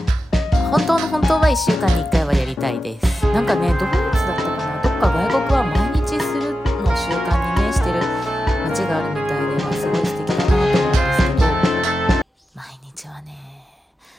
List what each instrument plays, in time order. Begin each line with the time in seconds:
0.07 kick, clap, closed hi-hat, tambourine
0.32 grand piano D#5, kick, snare, closed hi-hat, tambourine
0.52 grand piano G#2 F#3 C4 F5, kick, closed hi-hat, tambourine
0.77 snare, closed hi-hat, tambourine
0.98 clap, closed hi-hat, tambourine
1.23 grand piano G#5, kick, snare, closed hi-hat, tambourine
1.42 grand piano A#5, kick, closed hi-hat, tambourine
1.67 grand piano A#2 G#3 C#4, snare, closed hi-hat, tambourine
1.88 grand piano F5, kick, clap, closed hi-hat, tambourine
2.13 kick, snare, closed hi-hat, tambourine
2.33 kick, snare, crash
2.57 grand piano A#2 G#3 C#4
3.03 kick, snare, crash
3.23 grand piano C#2 C#3, horn section G#3 C4 F4 G#4, kick, closed hi-hat
3.48 grand piano C4 C#4 F4 G#4, cross-stick, closed hi-hat
3.68 horn section C4 F4 G#4 C5, kick, closed hi-hat
3.93 grand piano C4 C#4 F4 A#4, kick, cross-stick, closed hi-hat
4.03 grand piano C4 C#4 F4 A#4
4.13 grand piano F1 F2, horn section A3 C4 D#4 A4, kick, closed hi-hat
4.38 grand piano C#4 D#4 F4 A4, cross-stick, closed hi-hat
4.57 horn section A3 A4, closed hi-hat
4.84 horn section A3 A4, grand piano C#4 D#4 F4 A4, kick, cross-stick, closed hi-hat
4.94 grand piano C#4 D#4 F4 A4
5.03 grand piano A#1 A#2, horn section A#3 C#4 F4 A#4, kick, closed hi-hat
5.29 grand piano C#4 F4 G#4 A#4, cross-stick, closed hi-hat
5.49 horn section G#3 C#4 F4 G#4, kick, closed hi-hat
5.74 grand piano C#4 F4 G#4 C#5, kick, cross-stick, closed hi-hat
5.85 grand piano C#4 F4 G#4 C#5
5.95 horn section G#3 C#4 F4 G#4, kick, closed hi-hat
6.20 grand piano C#4 F4 G#4 A#4, cross-stick, closed hi-hat
6.41 closed hi-hat
6.65 grand piano C#4 F4 G#4 A#4, kick, cross-stick, closed hi-hat
6.75 grand piano C#4 F4 G#4 A#4
6.85 grand piano A#1 A#2, horn section A#3 C#4 F4 A#4, kick, closed hi-hat
7.10 grand piano C#4 F4 F#4 A#4, cross-stick, closed hi-hat
7.30 horn section C#4 F4 F#4 C#5, kick, closed hi-hat
7.56 grand piano C#4 F4 F#4 C#5, kick, cross-stick, closed hi-hat
7.66 grand piano C#4 F4 F#4 C#5
7.76 grand piano B1 B2, horn section C#4 D#4, kick, closed hi-hat
7.81 horn section A3 A4
8.01 grand piano C#4 D#4 A4 B4, cross-stick, closed hi-hat
8.22 horn section A3 C#4 D#4 A4, closed hi-hat
8.46 grand piano C#4 D#4 A4 B4, kick, cross-stick, closed hi-hat
8.57 grand piano C#4 D#4 A4 B4
8.67 grand piano G#1 G#2, horn section A#3 C#4 F4 A#4
8.93 grand piano C#4 F4 G#4 C#5
9.13 horn section G#3 C#4 F4 G#4
9.38 grand piano C#4 F4 G#4 A#4
9.47 grand piano C#4 F4 G#4 C5
9.57 grand piano G#1 G#2, horn section G#3 C4 D#4 G#4, snare
9.71 snare
9.83 grand piano D#4 F#4 G#4 C5
9.93 snare
10.03 snare
10.29 grand piano D#4 F#4 G#4 A#4, snare
10.39 grand piano D#4 F#4 G#4 A#4, snare
10.48 grand piano C#2 C#3, horn section G#3 C4 F4 G#4, kick, crash, tambourine
10.73 grand piano C4 C#4 F4 G#4 C5, snare, closed hi-hat, tambourine
10.84 grand piano C4 C#4 F4 G#4 D#5
10.93 horn section C4 F4 G#4 C5, kick, clap, closed hi-hat, tambourine
11.19 grand piano C4 C#4 F4 G#4 C#5, kick, snare, closed hi-hat, tambourine
11.29 grand piano C4 C#4 F4 G#4 C5
11.39 grand piano F1 F2, horn section A3 C4 D#4 A4, kick, closed hi-hat, tambourine
11.64 grand piano C#4 D#4 F4 A4 C5, snare, closed hi-hat, tambourine
11.84 horn section A3 C4 D#4 A4, clap, closed hi-hat, tambourine
12.08 grand piano C#4 D#4 F4 A4 C5, kick, snare, closed hi-hat, tambourine
12.18 grand piano C#4 D#4 F4 A4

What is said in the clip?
本当の本当は1週間に1回はやりたいです。なんかね、ドイツだったかな？どっか外国は毎日するのを習慣にね、してる街があるみたいではすごい素敵だなと思うんですけど、毎日はね、